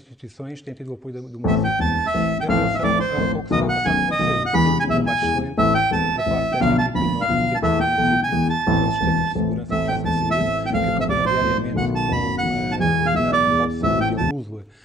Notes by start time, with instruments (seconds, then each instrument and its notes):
1.44 grand piano A1 A2 E3 A3 C4 A4, bandoneon E5
1.64 bandoneon G5
1.79 grand piano E1 E2 E3 A3 C4 A4, bandoneon A5
2.07 bandoneon E5
2.14 grand piano A1 A2 E3 A3 C4 A4
2.41 bandoneon G5
2.48 grand piano A1 A2 F3 A3 C4 A4, bandoneon F5
2.75 bandoneon E5
2.82 grand piano A1 A2 F3 A3 C4 A4, bandoneon D5
3.00 bandoneon C5
3.16 grand piano A1 A2 F3 A3 C4 A4
3.50 grand piano B1 B2 D#3 A3 B3 F#4, bandoneon D#5
3.69 bandoneon F#5
3.85 grand piano F#1 F#2 D#3 A3 B3 F#4, bandoneon G#5
4.11 bandoneon D#5
4.19 grand piano B1 B2 D#3 A3 B3 F#4
4.46 bandoneon F#5
4.53 grand piano E2 E3 G#3 B3 G#4, bandoneon B5
4.80 bandoneon G#5
4.87 grand piano B1 B2 E3 G#3 B3 G#4, bandoneon E5
5.07 bandoneon G#5
5.22 grand piano E2 E3 G#3 B3 G#4
5.57 grand piano A1 A2 E3 A3 C4 A4, bandoneon E5
5.75 bandoneon G5
5.91 grand piano E1 E2 E3 A3 C4 A4, bandoneon A5
6.18 bandoneon E5
6.26 grand piano A1 A2 E3 A3 C4 A4
6.52 bandoneon G5
6.60 grand piano B1 B2 D3 F3 B3 F4, bandoneon F5
6.78 bandoneon A5
6.94 grand piano F1 F2 D3 F3 B3 F4, bandoneon B5
7.21 bandoneon F5
7.28 grand piano B1 B2 D3 F3 B3 F4
7.55 bandoneon A5
7.62 grand piano E2 E3 A3 B3 A4, bandoneon E5
7.80 bandoneon G5
7.97 grand piano B1 B2 E3 A3 B3 A4
8.23 bandoneon G#5
8.32 grand piano E2 E3 G#3 B3 G#4
8.50 bandoneon A5
8.66 grand piano A1 A2 E3 A3 C4 A4
9.00 grand piano E1 E2 E3 A3 C4 A4
9.35 grand piano A1 A2 E3 A3 C4 A4
9.69 grand piano A1 A2 E3 A3 C4 A4, bandoneon E5
9.88 bandoneon G5
10.03 grand piano E1 E2 E3 A3 C4 A4, bandoneon A5
10.31 bandoneon E5
10.38 grand piano A1 A2 E3 A3 C4 A4
10.66 bandoneon G5
10.72 grand piano A1 A2 F3 A3 C4 A4, bandoneon F5
11.01 bandoneon E5
11.06 grand piano A1 A2 F3 A3 C4 A4, bandoneon D5
11.26 bandoneon C5
11.40 grand piano A1 A2 F3 A3 C4 A4
11.74 grand piano B1 B2 D#3 A3 B3, bandoneon F#5
11.78 grand piano F#4
11.95 bandoneon A5
12.08 grand piano F#1 F#2 D#3 A3 B3
12.12 grand piano F#4, bandoneon B5
12.38 bandoneon F#5
12.43 grand piano B1 B2 D#3 A3 B3 F#4
12.72 bandoneon A5
12.78 grand piano E2 E3 G#3 B3, bandoneon G#5
12.82 grand piano G#4
13.06 bandoneon F5
13.12 grand piano B1 B2 E3 G#3 B3 G#4, bandoneon E5
13.33 bandoneon D5
13.47 grand piano E2 E3 G#3 B3 G#4
13.80 grand piano A1 A2 E3 A3 C4, bandoneon E5
13.85 grand piano A4
14.01 bandoneon G5
14.16 grand piano E1 E2 E3 A3 C4, bandoneon A5
14.20 grand piano A4